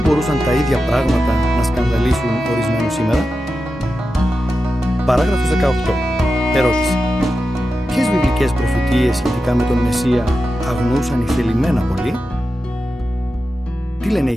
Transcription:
<<
  \new Staff \with { instrumentName = "Cello" } { \time 6/8 \key b \major \tempo 4. = 59 gis'4 e'8 e'4 fis'8 | e'4 dis'8 cis'4 r8 | r4. fis'4 e'8 | dis'4. b4 dis'8~ |
dis'8 cis'4 b4. | b2 r4 | r2. | }
  \new Staff \with { instrumentName = "Five-string banjo" } { \time 6/8 \key b \major e16 gis16 fis'16 b16 fis'16 gis16 e16 gis16 fis'16 b16 fis'16 gis16 | e16 gis16 e'16 cis'8 gis16 e16 gis16 e'16 cis'16 e'16 gis16 | dis16 b16 fis'16 dis'16 fis'16 b8 b16 fis'8 fis'16 b16 | dis16 b16 fis'16 dis'16 fis'16 b16 dis16 b16 fis'16 dis'16 fis'16 b16 |
fis16 gis16 fis'16 b16 fis'16 gis16 fis16 gis16 fis'16 b16 fis'16 gis16 | e16 b16 fis'16 e'16 fis'16 b16 e16 b16 fis'16 e'16 fis'16 b16 | r2. | }
  \new Staff \with { instrumentName = "Steel-string acoustic guitar" } { \clef bass \time 6/8 \key b \major << { <e b fis'>8 fis'4 b4. | cis'8 cis'2~ cis'8 | <fis b dis' fis'>4. b4. | fis'8 cis'16 dis'8. b4. |
gis'8 fis'4 b4. | fis'8 e'4 b4. | r8 fis'2 <b e' fis'>8 | } \\ { b,4 e4 b,4 | cis4 e8 e8 dis8 cis8 | b,4 fis4 fis,4 | b,4 fis4 fis,4 |
b,4 e4 b,4 | b,4 e4 fis,4 | b,2 e4 | } >> }
  \new Staff \with { instrumentName = "Upright bass" } { \clef bass \time 6/8 \key b \major b,,4. b,,4 b,,8 | cis,4. cis,4 ais,,8 | b,,4. b,,4 b,,8 | b,,4. b,,4 b,,8 |
b,,4. b,,4 b,,8 | b,,4. b,,4 b,,8 | b,,4 b,,8 b,,4. | }
  \new DrumStaff \with { instrumentName = "Drums" } \drummode { \time 6/8 <bd cymr>8 cymr8 cymr8 <cymr sn>8 cymr8 cymr8 | <bd cymr>8 cymr8 cymr8 <bd cymr sn>8 cymr8 cymr8 | <bd cymr>8 cymr8 cymr8 <cymr sn>8 cymr8 cymr8 | <bd cymr>8 cymr8 cymr8 <cymr sn>8 cymr8 cymr8 |
<bd cymr>8 cymr8 cymr8 <cymr sn>8 cymr8 cymr8 | <bd cymr>8 cymr8 cymr8 <bd cymr sn>8 cymr8 cymr8 | r4. r4. | }
>>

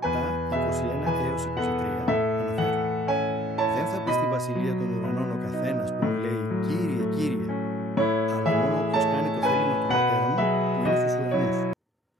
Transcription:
<<
  \new Staff \with { instrumentName = "Grand piano" } { \time 4/4 \key a \lydian \tempo 4 = 61 <b' gis''>8 <gis' e''>8 <b' gis''>8 <a' fis''>8 <a' e''>8 <a' fis''>8 <cis'' gis''>8 <cis'' a''>8 | <dis'' b''>2 r2 | <e' cis''>8 <gis' e''>8 <cis'' a''>8 <b' gis''>8 <b' fis''>8 <gis' e''>8 <fis' dis''>8 <e' cis''>8 | }
  \new Staff \with { instrumentName = "Grand piano" } { \clef bass \time 4/4 \key a \lydian e,8 b,8 e8 b8 a,8 e8 cis'8 e'8 | b,8 fis8 b8 dis'8 a,8 fis8 a8 cis'8 | a,8 e8 a8 cis'8 b,8 fis8 b,8 fis8 | }
>>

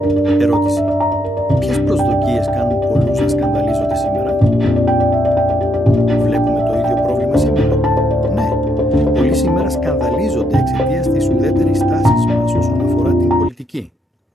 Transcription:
<<
  \new Staff \with { instrumentName = "Felt piano" } { \time 3/4 \key c \mixolydian \tempo 4 = 122 << { r2. | r4 g''8 r4. | r2. | r4 g''8 r4. |
r2. | r4 a''8 r4. | r2. | g''4 r2 |
bes''4 r2 | } \\ { <bes' d''>16 d''16 bes'16 d''16 bes''16 d''16 e''16 d''16 bes''16 d''16 bes'16 d''16 | d''16 g'16 g,16 d''8 d''16 e''16 d''16 g''16 d''16 g'16 d''16 | g'16 d''16 g'16 d''16 g''16 d''16 e''16 d''16 g''16 d''16 g'16 d''16 | d''16 g'16 f,16 d''8 d''16 e''16 d''16 g''16 d''16 g'16 d''16 |
g'16 d''16 g'16 d''16 g''16 d''16 e''16 d''16 g''16 d''16 g'16 d''16 | c''16 a'16 a,16 c''8 c''16 d''16 c''16 a''16 c''16 a'16 c''16 | a'16 c''16 a'16 c''16 a''16 c''16 d''16 c''16 a''16 c''16 a'16 c''16 | r8 c''8 e'8 f'8 e'8 g''8 |
r8 d''8 f'8 g'8 f'8 bes''8 | } >> }
  \new Staff \with { instrumentName = "Felt piano" } { \clef bass \time 3/4 \key c \mixolydian g,8 d'8 r2 | c,2. | c,8 d'8 r2 | bes,,2. |
bes,,8 d'8 r2 | d,2. | d,8 c'8 r2 | c,4 g,8 c'8 g,4 |
bes,,4 f,8 d'8 f,4 | }
>>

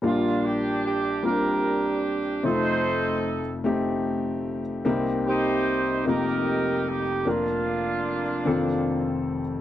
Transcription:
<<
  \new Staff \with { instrumentName = "Horn section" } { \time 6/8 \key bes \major \tempo 4. = 50 << { f'8 g'8 g'8 bes'4 r8 | c''4 r2 | r8 c''4 bes'4 g'8 | f'2~ f'8 r8 | } \\ { d'4. <d' g'>4. | <ees' a'>4. r4. | r8 <ees' g'>4 <ees' g'>4. | <bes d'>2~ <bes d'>8 r8 | } >> }
  \new Staff \with { instrumentName = "Grand piano" } { \time 6/8 \key bes \major <g bes d' f'>4 r8 <g bes c' d' f'>4 r8 | <a c' ees' f'>4 r8 <a c' ees' g'>4 r8 | <bes c' ees' g'>4 r8 <bes ees' f' g'>4 r8 | <bes d' f' bes'>4 r8 <ees c' f' a'>4 r8 | }
  \new Staff \with { instrumentName = "Grand piano" } { \clef bass \time 6/8 \key bes \major <bes,, bes,>2. | <f,, f,>2. | <c, c>4. <f,, f,>4. | <f,, f,>4. <f,, f,>4. | }
>>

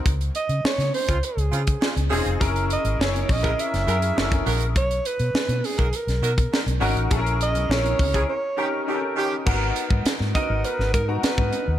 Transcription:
<<
  \new Staff \with { instrumentName = "Alto saxophone" } { \time 4/4 \key gis \minor \tempo 4 = 102 r8 dis''8 cis''8 bis'8 gis'4. r8 | r8 dis''8 cis''8 dis''8 e''4. r8 | cis''8 b'4 gis'8 ais'4. r8 | r8 dis''8 cis''4 cis''4 r4 |
r4. dis''8 b'8 ais'8 b'4 | }
  \new Staff \with { instrumentName = "Grand piano" } { \time 4/4 \key gis \minor r2. r8 <bis dis' eis' gis'>8 | <cis' e' gis' ais'>4 <cis' e' gis' cis''>8. <cis' e' gis' ais'>8. <cis' e' gis' ais'>8 <cis' e' gis' a' ais'>4 | r2. r8 <cis' dis' fis' ais'>8 | <cis' e' gis' a' ais'>4 <cis' e' gis' ais'>8. <cis' e' gis' ais'>16 r8 <cis' dis' g' ais'>8 <cis' dis' g' a' ais'>4 |
<b dis' fis' ais'>4~ <b dis' fis' ais'>16 r16 <b dis' fis' ais'>4 r16 <b dis' fis' ais''>4 r16 | }
  \new Staff \with { instrumentName = "Horn section" } { \time 4/4 \key gis \minor r4. r16 <cis bis eis'>16 r8 <cis bis eis'>16 r16 <cis bis eis'>16 r16 <eis cis' gis'>8 | r4. r16 <fis e' ais'>16 r8 <fis e' ais'>16 r16 <fis e' ais'>16 r16 <fis e' ais'>8 | r4. r16 <fis dis' ais'>16 r8 <fis dis' ais'>16 r16 <fis dis' ais'>16 r16 <fis dis' ais'>8 | r4. r16 <e cis' gis'>16 r8 <dis cis' g'>16 r16 <dis cis' g'>16 r16 <dis cis' g'>8 |
r1 | }
  \new Staff \with { instrumentName = "Fingered electric bass" } { \clef bass \time 4/4 \key gis \minor cis,8 r16 cis16 r16 cis16 r16 cis,16 r16 cis,16 cis8 r16 cis,16 r16 eis,,16 | fis,,8. gis,,16 fis,,8 ais,,8 r16 fis,,16 fis,8 fis,,8 ais,,8 | b,,8 r16 b,16 r16 b,16 r16 b,,16 r16 b,,16 b,8 r16 b,,16 gis,,16 a,,16 | ais,,8. b,,16 ais,,8 cis,8 r2 |
gis,,8 r16 gis,16 r16 gis,16 r16 gis,,16 r16 gis,,16 gis,8 r16 gis,16 r16 dis,16 | }
  \new DrumStaff \with { instrumentName = "Drums" } \drummode { \time 4/4 <hh bd>16 hh16 hh16 hh16 sn16 <hh sn>16 hho16 <hh bd>16 hh16 hh16 hh16 <hh bd>16 sn16 hh16 hho16 hh16 | <hh bd>16 hh16 hh16 hh16 sn16 hh16 <hho bd>16 <hh bd>16 hh16 <hh sn>16 hh16 hh16 sn16 <hh bd>16 hho16 hh16 | <hh bd>16 hh16 hh16 hh16 sn16 hh16 hho16 <hh bd>16 hh16 <hh sn>16 hh16 <hh bd>16 sn16 hh16 hho16 hh16 | <hh bd>16 hh16 hh16 hh16 sn16 hh16 <hho bd>16 <hh bd>16 r4 r4 |
<cymc bd>8 hh16 bd16 <hh sn>16 sn16 <hh bd>8 hh16 sn16 <hh bd>8 <hh sn>16 bd16 hh8 | }
>>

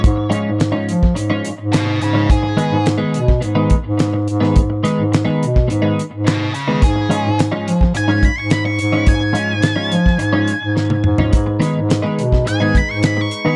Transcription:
<<
  \new Staff \with { instrumentName = "Lead electric guitar" } { \time 4/4 \key gis \dorian \tempo 4 = 106 r2. <b' dis''>8 <gis' cis''>8 | gis'4 r2. | r2. <b' dis''>8 <gis' cis''>8 | gis'4 r4 gis''8 b''16 cis'''16 b''16 cis'''8. |
gis''2. r4 | r2 gis''8 b''16 cis'''16 b''16 cis'''8. | }
  \new Staff \with { instrumentName = "Tonewheel organ" } { \time 4/4 \key gis \dorian r1 | r1 | r1 | r1 |
r1 | <gis dis' b'>1 | }
  \new Staff \with { instrumentName = "Clean electric guitar" } { \time 4/4 \key gis \dorian r8 <gis, eis cis' dis'>16 r8 <gis, eis cis' dis'>16 r8. <gis, eis cis' dis'>16 r4 r16 <gis, eis cis' dis'>16 | r8 <dis gis b dis'>16 r8 <dis gis b dis'>16 r8. <dis gis b dis'>16 r4 r16 <dis gis b dis'>16 | r8 <dis gis b dis'>16 r8 <dis gis b dis'>16 r8. <dis gis b dis'>16 r4 r16 <dis gis b dis'>16 | r8 <gis, eis cis' dis'>16 r8 <gis, eis cis' dis'>16 r8. <gis, eis cis' dis'>16 r4 r16 <gis, eis cis' dis'>16 |
r8 <gis, eis cis' dis'>16 r8 <gis, eis cis' dis'>16 r8. <gis, eis cis' dis'>16 r4 r16 <gis, eis cis' dis'>16 | r8 <dis gis b dis'>16 r8 <dis gis b dis'>16 r8. <dis gis b dis'>16 r4 r16 <dis gis b dis'>16 | }
  \new Staff \with { instrumentName = "Bass clarinet" } { \clef bass \time 4/4 \key gis \dorian gis,8 r16 gis,8 r16 eis8 gis,8 r16 gis,8. gis,8 | gis,8 r16 gis,8 r16 b,8 gis,8 r16 gis,8. gis,8 | gis,8 r16 gis,8 r16 b,8 gis,8 r16 gis,8. r8 | gis,8 r16 gis,8 r16 eis8 gis,8 r16 gis,8. gis,8 |
gis,8 r16 gis,8 r16 eis8 gis,8 r16 gis,8. gis,8 | gis,8 r16 gis,8 r16 b,8 gis,8 r16 gis,8. r8 | }
  \new DrumStaff \with { instrumentName = "Drums" } \drummode { \time 4/4 <hh bd>8 hh8 <hh sn>8 hh16 bd16 hh8 hh8 <hh sn>8 hh8 | <hh bd>8 hh8 <hh sn>8 hh16 bd16 hh8 <hh bd>8 <hh sn>8 hh16 sn16 | <hh bd>8 <hh sn>8 <hh sn>8 hh16 bd16 hh8 hh8 <hh sn>8 hh8 | <hh bd>8 hh8 <hh sn>8 hh16 bd16 hh8 <hh bd>8 <hh sn>8 hh8 |
<hh bd>8 hh8 <hh sn>8 hh16 <bd sn>16 hh8 hh8 sn16 tommh16 toml16 tomfh16 | <hh bd>8 <hh sn>8 <hh sn>8 hh16 <bd sn>16 hh8 <hh bd>8 <hh sn>8 hh8 | }
>>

